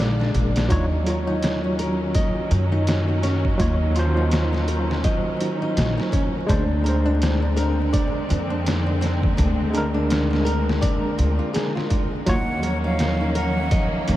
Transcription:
0.00 0.32 A#1 loud
0.00 0.66 D3 medium
0.00 0.65 G#3 loud
0.00 0.66 G#3 medium
0.00 0.73 G#3 medium
0.00 0.67 D4 medium
0.00 0.68 D4 medium
0.00 0.73 G#4 medium
0.00 0.69 A#4 loud
0.00 0.19 D5 medium
0.00 0.67 F5 medium
0.00 snare loud
0.20 0.28 D4 medium
0.20 snare soft
0.35 0.67 A#1 loud
0.35 kick medium
0.35 closed hi-hat medium
0.56 0.69 D4 medium
0.56 snare loud
0.56 closed hi-hat medium
0.68 2.12 D#2 medium
0.68 6.45 D#3 medium
0.68 0.83 F#3 medium
0.68 6.45 F#3 medium
0.68 14.16 A#3 medium
0.68 6.45 C#4 medium
0.68 1.05 D#4 medium
0.68 0.84 F4 medium
0.68 14.16 A#4 medium
0.68 0.85 C#5 loud
0.68 kick loud
0.68 closed hi-hat medium
1.03 3.54 F#3 medium
1.03 3.56 F4 medium
1.03 1.27 A#4 medium
1.03 closed hi-hat medium
1.10 3.58 C#5 medium
1.27 1.62 D#4 loud
1.42 snare loud
1.42 closed hi-hat medium
1.64 1.78 D#4 medium
1.79 1.99 A#4 loud
1.79 closed hi-hat medium
2.15 2.50 D#5 loud
2.15 kick loud
2.15 closed hi-hat medium
2.51 3.57 F#2 loud
2.51 2.71 D#4 medium
2.51 closed hi-hat medium
2.72 3.06 D#4 loud
2.87 snare loud
2.87 closed hi-hat medium
3.08 3.23 D#4 medium
3.23 3.43 C#4 loud
3.23 snare soft
3.23 closed hi-hat medium
3.45 kick medium
3.58 5.01 D#2 loud
3.58 3.72 F#3 medium
3.58 3.94 D#4 medium
3.58 3.73 F4 medium
3.58 3.74 C#5 medium
3.58 kick loud
3.58 closed hi-hat medium
3.92 6.43 F#3 loud
3.92 6.45 F4 medium
3.92 4.16 A#4 medium
3.92 closed hi-hat medium
3.99 6.47 C5 loud
4.17 4.51 D#4 loud
4.32 snare loud
4.32 closed hi-hat medium
4.53 4.67 D#4 medium
4.53 snare soft
4.68 4.88 A#4 loud
4.68 closed hi-hat medium
4.91 snare medium
5.04 5.39 D#5 loud
5.04 kick loud
5.04 closed hi-hat medium
5.40 5.60 D#4 medium
5.40 closed hi-hat medium
5.62 5.96 D#4 loud
5.77 5.96 A#1 medium
5.77 snare loud
5.77 closed hi-hat medium
5.98 6.12 D#4 medium
5.98 snare medium
6.12 6.33 C#4 loud
6.12 kick loud
6.12 closed hi-hat medium
6.46 7.91 D2 medium
6.46 12.23 D3 medium
6.46 6.61 G#3 loud
6.46 12.23 G#3 medium
6.46 12.23 C4 medium
6.46 6.83 D4 medium
6.46 6.62 D4 medium
6.46 6.63 C5 loud
6.46 kick loud
6.46 closed hi-hat medium
6.81 9.33 G#3 medium
6.81 9.34 D4 medium
6.81 7.05 A#4 medium
6.86 9.36 C5 medium
6.86 closed hi-hat medium
7.05 7.40 D4 loud
7.22 snare loud
7.22 closed hi-hat medium
7.42 7.56 D4 medium
7.56 7.77 A#4 loud
7.56 closed hi-hat medium
7.93 8.28 D5 medium
7.93 kick loud
7.93 closed hi-hat medium
8.29 9.36 F2 medium
8.29 8.49 D4 medium
8.29 closed hi-hat medium
8.50 8.85 D4 loud
8.66 snare loud
8.66 closed hi-hat medium
8.86 9.01 D4 medium
9.01 9.22 C4 loud
9.01 snare soft
9.01 closed hi-hat medium
9.23 kick medium
9.37 10.80 D2 loud
9.37 9.72 D4 loud
9.37 kick loud
9.37 closed hi-hat medium
9.70 12.22 G#3 loud
9.70 12.23 D4 medium
9.70 9.94 A#4 medium
9.75 12.25 A#4 loud
9.75 closed hi-hat medium
9.94 10.29 D4 loud
10.10 snare loud
10.10 closed hi-hat medium
10.30 10.45 D4 medium
10.30 snare soft
10.45 10.66 A#4 loud
10.45 closed hi-hat medium
10.69 snare medium
10.81 11.01 D5 medium
10.81 kick loud
10.81 closed hi-hat medium
11.18 11.38 D2 medium
11.18 11.38 F4 medium
11.18 closed hi-hat medium
11.39 11.53 F4 medium
11.53 11.73 G#4 medium
11.53 snare loud
11.53 closed hi-hat medium
11.75 11.89 F4 medium
11.75 snare soft
11.90 12.10 F4 medium
11.90 kick medium
11.90 closed hi-hat medium
12.26 13.69 D#2 loud
12.26 14.16 D#3 medium
12.26 12.40 F#3 loud
12.26 14.16 A#3 medium
12.26 14.16 C#4 medium
12.26 12.62 D#4 loud
12.26 12.41 F4 medium
12.26 12.42 C#5 loud
12.26 12.78 F#5 loud
12.26 kick loud
12.26 closed hi-hat medium
12.60 14.16 F3 medium
12.60 14.16 F#3 medium
12.60 12.83 A#4 medium
12.60 closed hi-hat medium
12.67 14.16 C#5 medium
12.84 13.18 D#4 loud
12.84 13.32 F5 medium
12.99 snare loud
12.99 closed hi-hat medium
13.21 13.35 D#4 medium
13.35 13.56 A#4 loud
13.35 13.87 F#5 loud
13.35 closed hi-hat medium
13.71 14.06 D#5 medium
13.71 kick loud
13.71 closed hi-hat medium
14.08 14.16 F#2 loud
14.08 14.16 D#4 medium
14.08 closed hi-hat medium

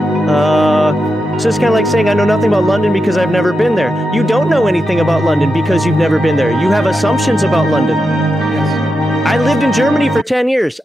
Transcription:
0.00 3.61 G#2 medium
0.00 10.22 D#3 medium
0.00 3.67 G#3 medium
0.00 10.22 G#3 medium
0.00 3.67 B3 medium
0.00 10.22 D#4 medium
0.00 3.68 F#4 medium
0.00 0.14 B4 medium
0.00 10.22 A#5 medium
0.00 10.22 A#5 soft
0.15 1.33 B4 medium
1.33 3.05 A#4 medium
3.66 10.22 G#2 medium
4.84 10.22 A#3 medium
4.84 6.02 G4 medium
5.03 10.22 G5 medium
5.58 10.22 C#4 medium
6.04 6.64 G4 medium
6.65 7.24 D#4 medium
7.25 8.44 D#4 medium
8.41 10.22 G4 medium

